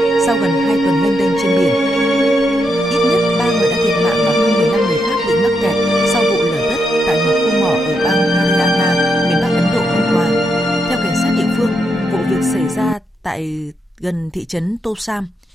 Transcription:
0.00 1.39 F#1 medium
0.00 1.39 F#2 medium
0.00 1.39 C#4 medium
0.00 1.35 A#4 loud
0.00 1.39 A#4 medium
0.00 1.34 A#5 loud
1.38 2.64 G#1 medium
1.38 2.64 G#2 medium
1.38 2.65 C#4 medium
1.38 2.65 A#4 medium
1.38 2.67 C#5 loud
1.38 2.64 C#6 loud
2.65 3.91 A#1 medium
2.65 3.91 A#2 medium
2.65 3.92 A#3 medium
2.65 3.92 A#4 medium
2.65 3.49 D5 loud
2.65 3.49 D6 loud
3.49 3.92 D#5 loud
3.49 3.93 D#6 loud
3.90 5.20 A1 medium
3.90 5.20 A2 medium
3.90 5.18 A#4 medium
3.90 4.77 D5 loud
3.90 4.75 D6 loud
3.95 5.18 A#3 medium
4.74 5.20 C5 loud
4.74 5.18 C6 loud
5.18 6.56 G1 medium
5.18 6.55 G2 medium
5.18 6.53 A#3 medium
5.18 5.64 A#4 medium
5.18 6.54 A#4 medium
5.18 5.63 A#5 loud
5.62 6.55 D5 loud
5.62 6.55 D6 loud
6.54 7.95 D#2 medium
6.54 7.24 A#3 medium
6.54 7.95 A#4 medium
6.54 7.98 D#5 loud
6.54 7.98 D#6 loud
7.26 7.98 C4 medium
7.97 10.90 F1 medium
7.97 9.35 F2 medium
7.97 9.45 D4 medium
7.97 9.45 A#4 medium
7.97 9.45 G5 loud
7.97 9.44 G6 loud
9.46 10.41 A2 loud
9.46 10.91 D4 medium
9.46 10.91 A#4 medium
9.46 12.43 F5 medium
9.46 12.43 F6 loud
10.44 10.94 A#2 medium
10.93 12.93 F1 medium
10.93 11.94 A2 medium
10.93 12.93 C4 medium
10.93 12.93 A4 medium
11.94 12.43 G2 medium
12.42 12.93 F2 medium

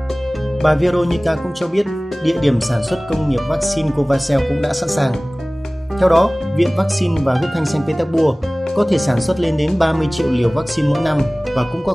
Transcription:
0.00 0.29 C2 medium
0.00 0.26 C4 medium
0.00 0.27 C5 medium
0.10 0.34 C5 medium
0.10 high bongo medium
0.10 maracas medium
0.34 0.82 C2 medium
0.34 0.76 G#3 medium
0.34 0.77 G#4 medium
0.34 1.32 C5 medium
0.34 maracas soft
0.60 high bongo medium
0.60 maracas medium
0.85 1.09 C2 medium
0.85 1.06 F3 medium
0.85 1.06 F4 medium
0.85 high bongo soft
0.85 maracas soft
1.10 2.30 D2 medium
1.10 1.31 G#3 medium
1.10 1.32 G#4 medium
1.10 high bongo medium
1.10 low bongo medium
1.10 maracas medium
1.36 1.77 C4 medium
1.36 1.77 C5 medium
1.36 high bongo soft
1.36 maracas soft
1.61 high bongo medium
1.61 maracas medium
1.86 2.27 F#3 medium
1.86 2.28 F#4 medium
1.86 maracas soft
2.12 2.61 C5 medium
2.12 high bongo medium
2.12 maracas medium
2.36 3.08 A1 medium
2.36 2.78 A3 medium
2.36 2.78 A4 medium
2.36 maracas soft
2.62 2.88 D5 medium
2.62 high bongo medium
2.62 maracas medium
2.87 3.28 F#4 medium
2.87 3.37 E5 loud
2.87 3.28 F#5 medium
2.87 maracas soft
3.12 4.32 G1 medium
3.12 high bongo medium
3.12 low bongo medium
3.12 maracas medium
3.37 3.58 B3 medium
3.37 3.58 B4 medium
3.37 4.09 D5 medium
3.37 maracas soft
3.62 3.83 G3 medium
3.62 3.83 G4 medium
3.62 high bongo medium
3.62 maracas medium
3.88 4.29 D4 medium
3.88 4.30 D5 medium
3.88 high bongo soft
3.88 maracas soft
4.13 4.40 C5 medium
4.13 high bongo medium
4.13 maracas medium
4.38 5.10 D2 medium
4.38 4.80 B3 medium
4.38 4.80 B4 medium
4.38 5.35 B4 medium
4.38 maracas soft
4.63 high bongo medium
4.63 maracas medium
4.88 5.09 G3 medium
4.88 5.09 G4 medium
4.88 high bongo soft
4.88 maracas soft
5.14 6.34 C2 medium
5.14 5.34 B3 medium
5.14 5.35 B4 medium
5.14 high bongo medium
5.14 low bongo medium
5.14 maracas medium
5.39 5.80 D#4 medium
5.39 5.80 D#5 medium
5.39 high bongo soft
5.39 maracas soft
5.65 high bongo medium
5.65 maracas medium
5.89 6.31 G3 medium
5.89 6.31 G4 medium
5.89 maracas soft
6.15 6.65 C5 medium
6.15 high bongo medium
6.15 maracas medium
6.40 7.12 G2 medium
6.40 6.82 C4 medium
6.40 6.82 C5 medium
6.40 maracas soft
6.65 6.90 D5 medium
6.65 high bongo medium
6.65 maracas medium
6.90 7.32 G4 medium
6.90 7.31 D#5 medium
6.90 7.33 G5 medium
6.90 maracas soft
7.15 8.35 F2 medium
7.15 high bongo medium
7.15 low bongo medium
7.15 maracas medium
7.35 7.42 G5 medium
7.41 7.62 C4 medium
7.41 7.62 C5 medium
7.41 8.13 F5 loud
7.41 maracas soft
7.67 7.88 G3 medium
7.67 7.88 G4 medium
7.67 high bongo medium
7.67 maracas medium
7.92 8.33 F4 medium
7.92 8.33 F5 medium
7.92 high bongo soft
7.92 maracas soft
8.17 8.24 C5 medium
8.17 high bongo medium
8.17 maracas medium
8.42 9.14 F2 medium
8.42 8.84 C4 medium
8.42 8.84 C5 medium
8.42 9.40 C5 medium
8.42 maracas soft
8.67 high bongo medium
8.67 maracas medium
8.92 9.13 G3 medium
8.92 9.14 G4 medium
8.92 high bongo soft
8.92 maracas soft
9.17 10.37 D2 medium
9.17 9.38 C4 medium
9.17 9.39 C5 medium
9.17 high bongo medium
9.17 low bongo medium
9.17 maracas medium
9.43 9.85 D4 medium
9.43 9.85 D5 medium
9.43 high bongo soft
9.43 maracas soft
9.68 high bongo medium
9.68 maracas medium
9.93 10.35 F3 medium
9.93 10.35 F4 medium
9.93 maracas soft
10.18 10.69 B4 medium
10.18 high bongo medium
10.18 maracas medium
10.44 11.16 A1 medium
10.44 10.85 A3 medium
10.44 10.85 A4 medium
10.44 maracas soft
10.69 10.93 C5 loud
10.69 high bongo medium
10.69 maracas medium
10.94 11.36 F4 medium
10.94 11.46 D5 loud
10.94 11.36 F5 medium
10.94 maracas soft
11.19 11.66 G1 medium
11.19 high bongo medium
11.19 low bongo medium
11.19 maracas medium
11.44 11.65 B3 medium
11.44 11.65 B4 medium
11.44 11.91 B4 medium
11.44 maracas soft

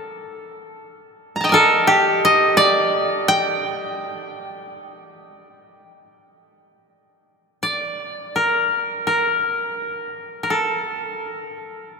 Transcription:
0.00 0.68 A4 medium
1.36 1.60 A#5 soft
1.41 2.24 D#5 soft
1.41 2.78 G5 soft
1.41 1.58 A5 soft
1.49 3.36 A#4 medium
1.49 2.31 D5 soft
1.54 3.44 A4 medium
1.87 3.91 G4 medium
2.25 2.63 D#5 medium
2.57 4.17 D5 loud
3.28 6.84 G5 loud
7.63 9.23 D5 medium
8.36 9.06 A#4 medium
9.07 10.43 A#4 medium
10.43 10.56 A#4 soft
10.50 12.00 A4 medium

